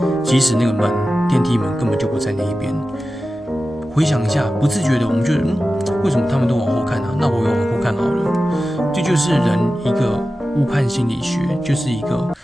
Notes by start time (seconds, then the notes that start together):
0.02 D#3 G4
0.27 C3 F4 C5
0.54 A#2 D#4
0.79 G#2 F4 C5
1.07 F3
1.33 C4 G#4
1.61 D#3
1.86 C#3 C#4 A#4
2.12 C3
2.39 G#2 D#4 C5
2.65 C4
2.93 C#4
3.22 D#4
3.47 D#2 A#4
4.02 G#2 D#4 D#5
4.28 G2 D#4 C#5
4.55 G#2 C5
4.83 C4 D#5
5.09 A#2 A#3 C#5
5.35 F2 G#3
5.60 G2 G3 E5
5.87 G#2 G3
6.14 G2 A#3 D#5
6.41 A#2 C#5
6.66 G#2 C4 D#5
6.93 G2
7.19 G2 A#3 A#4
7.45 G#3 A#3
7.75 G3
7.99 G3 A#3
8.26 F3 G#3 C5
8.52 D#3
8.78 D3 B3 D5
9.06 D3
9.31 F3 A#3 D5
9.59 G#3
9.85 G3 A#3 D#5
10.12 F5
10.40 A#3 D4 D5
10.68 G3
10.95 C4
11.21 F3 D4
11.49 D#3 D#4 C5
11.73 D3
12.02 F3 G#4 D#5
12.29 D#3 F5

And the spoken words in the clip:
即使那个门电梯门根本就不在那一边。回想一下，不自觉的，我们就嗯，为什么他们都往后看啊？那我也往后看好了。这就是人一个误判心理学，就是一个